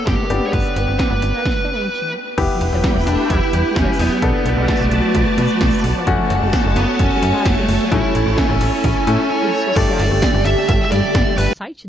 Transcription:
Already playing: grand piano B3 D4 G4
0.07 fm bass G1, lead electric guitar G4, kick, snare, closed hi-hat
0.30 fm bass G1, grand piano B3 D4 G4, closed hi-hat
0.46 lead electric guitar C#5
0.53 fm bass G1, lead electric guitar B4, kick, closed hi-hat
0.76 fm bass G1, closed hi-hat
0.88 fm bass G1
0.99 lead electric guitar B4, kick, snare, closed hi-hat
1.11 fm bass G1
1.22 fm bass G1, closed hi-hat
1.46 kick, snare
2.38 fm bass E1, grand piano B3 E4 G4, string machine E4 G4 B4 G5, kick, closed hi-hat, crash
2.61 fm bass E1, closed hi-hat
2.72 fm bass E1
2.84 kick, snare, closed hi-hat
2.96 fm bass E1
3.07 fm bass E1, lead electric guitar D4, closed hi-hat
3.30 fm bass E1, lead electric guitar E4, kick, closed hi-hat
3.53 fm bass E2, closed hi-hat
3.76 fm bass E1, lead electric guitar C#4, kick, snare, closed hi-hat
3.99 fm bass E1, lead electric guitar B3, open hi-hat
4.22 fm bass B1, grand piano B3 D4 A4, string machine F#4 B4 D5 A5, kick, closed hi-hat
4.45 fm bass B1, closed hi-hat
4.57 fm bass B1
4.68 lead electric guitar A3, kick, snare, closed hi-hat
4.80 fm bass B1
4.91 fm bass B1, closed hi-hat
5.15 fm bass B1, kick, closed hi-hat
5.38 fm bass B2, closed hi-hat
5.61 fm bass B1, kick, snare, closed hi-hat
5.84 fm bass B1, open hi-hat
6.07 fm bass F#1, grand piano A3 C#4 F#4, string machine F#4 A4 C#5 A5, kick, closed hi-hat
6.30 fm bass F#1, closed hi-hat
6.42 fm bass F#1
6.53 kick, snare, closed hi-hat
6.65 fm bass F#1
6.76 fm bass F#1, lead electric guitar B3, closed hi-hat
6.99 fm bass F#1, lead electric guitar C#4, kick, closed hi-hat
7.22 fm bass F#2, closed hi-hat
7.45 fm bass F#1, lead electric guitar A3, kick, snare, closed hi-hat
7.69 fm bass F#1, open hi-hat
7.92 fm bass A1, grand piano A3 C#4 E4, lead electric guitar E4, string machine E4 A4, kick, closed hi-hat
8.15 fm bass A1, closed hi-hat
8.26 fm bass A1
8.38 lead electric guitar C#4, kick, snare, closed hi-hat
8.49 fm bass A1
8.61 fm bass A1, closed hi-hat
8.84 fm bass A1, kick, closed hi-hat
9.07 fm bass A2, grand piano A3 C#4 E4, closed hi-hat
9.30 lead electric guitar C#5
9.76 fm bass G1, string machine D3 G3 A3 G4, grand piano A3 D4 G4 A4, lead electric guitar D5, kick, closed hi-hat, crash
10.00 fm bass G1, closed hi-hat
10.11 fm bass G1
10.22 kick, snare, closed hi-hat
10.34 fm bass G1
10.45 fm bass G1, lead electric guitar E5, closed hi-hat
10.69 fm bass G1, lead electric guitar E5, kick, closed hi-hat
10.85 lead electric guitar E5
10.92 fm bass G2, lead electric guitar D5, closed hi-hat
11.15 fm bass G1, kick, snare, closed hi-hat
11.38 fm bass G1, lead electric guitar B4, open hi-hat

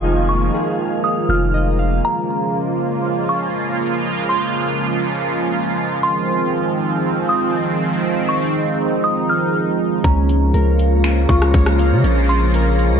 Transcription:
Already playing: 808-style bass F1, analog synth pad D#3 F3 G#3 F4, synth keys F4 D#5 F5, synth texture F4 G#5
0.04 analog synth pad A#3, synth keys D#4, synth texture F5
0.29 synth bell C#6
0.54 synth keys G#4
1.04 synth keys D#4, synth bell D#6
1.29 808-style bass F1, synth keys F4, synth bell F6
1.54 synth keys D#5
1.79 synth keys F5
2.04 analog synth pad C#3 F3 G#3 A#3 F4, synth bell A#5
3.29 synth bell C#6
4.04 analog synth pad C#3
4.29 synth bell C6
6.03 analog synth pad D#3 C4, synth bell C6
7.29 synth bell D#6
8.04 analog synth pad D#4
8.29 synth bell C#6
9.04 synth bell D#6
9.29 synth bell F6
10.04 808-style bass C#2, analog synth pad C#3 A#3 F4, synth keys C#4, synth texture F4 C#5 A#5, synth bell A#5, kick, closed hi-hat
10.29 closed hi-hat
10.54 808-style bass C#2, synth keys A#4, closed hi-hat
10.79 closed hi-hat
11.04 synth keys C#4, finger snap, closed hi-hat
11.29 808-style bass C#2, synth keys F4, synth bell C#6, kick, closed hi-hat
11.42 cross-stick
11.54 808-style bass C#2, synth keys C#5, kick, closed hi-hat
11.66 cross-stick
11.79 synth keys F5, closed hi-hat
11.92 808-style bass C#3
12.04 808-style bass A#1, synth keys C#4, synth texture G#4, closed hi-hat
12.29 synth bell C6, closed hi-hat
12.54 synth keys A#4, closed hi-hat
12.79 closed hi-hat
12.91 808-style bass C#2

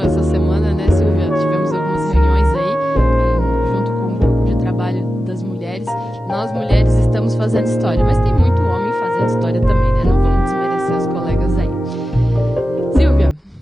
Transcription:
Already playing: analog synth pad F5
0.02 upright bass D#2, felt piano D#3 A#3 F4 F#4 G#4 C#5, analog synth pad D#3 C#4 D#4 G#4
0.88 upright bass F2, felt piano D#3 A#3 F4 F#4 G#4 C#5
1.30 flugelhorn C#5
1.72 flugelhorn A#4
1.94 muted upright bass stroke
2.13 upright bass C#2, flugelhorn A#4
2.55 flugelhorn C#5
2.95 upright bass A#1, felt piano A#2 A#3 C#4 D#4 G#4 C5, analog synth pad G#3 A#3, flugelhorn C5
3.39 flugelhorn A#4
4.20 upright bass A#1, felt piano A#2 A#3 C#4 D#4 G#4 A#4
5.87 felt piano F5 A#5
6.30 felt piano C#5 G5
6.55 felt piano C5 F5
6.70 upright bass A#1, felt piano A#2 A#3 C#4 G#4 C5
6.78 felt piano D#4
7.53 felt piano A#2 A#3 D#4 G#4 C5
7.96 upright bass G#1, flugelhorn G#4
8.38 upright bass F2, flugelhorn A#4
9.19 felt piano A#2 A#3 D#4 G#4 C5
9.62 upright bass F#1, flugelhorn C5
10.03 upright bass F1, felt piano F3 C4 D#4 G4 A#4, analog synth pad F3 D#4 G4 A#4, flugelhorn G4
10.88 felt piano F3 C4 D#4 G4 A#4
11.29 upright bass G1
12.13 upright bass A#1
12.35 felt piano A4 D5
12.56 felt piano G4 C5
12.77 felt piano F4 A#4
12.95 upright bass C#2, felt piano C#3 B3 D#4 F#4 C#5, analog synth pad C#3 B3 D#4 F#4

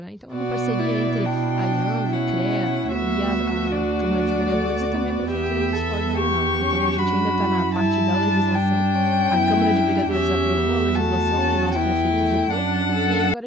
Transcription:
0.33 cello B2, viola B3, violin F#4 D5
0.79 violin E4
1.26 violin D4 G5, viola E4
1.71 viola D4
2.11 viola C#4, violin E4 F#5
2.90 cello D2, viola B3, violin F#4 E5
3.72 viola D4, violin D5
4.53 viola A3
4.92 viola B3
5.30 cello E2, violin G4 E5
5.73 violin A4
6.17 viola B3, violin G4 C#6
6.61 viola C#4
6.96 cello F#2, viola D4, violin F#4 B5
7.39 viola E4
7.74 cello G2, violin E4 A5
7.79 viola E4
8.14 violin D4
8.55 viola D4, violin G5
8.95 viola C#4
9.32 cello F#2, viola B3, violin E4
9.75 viola D4
10.11 cello E2, violin G4 E5
10.15 viola C#4
10.57 viola B3
10.95 viola A3, violin F#4 A5
11.36 viola C#4
11.74 viola B3, violin E4 G5
12.13 viola A3
12.51 cello F#2, violin D4 F#5, viola D4
12.92 violin A4

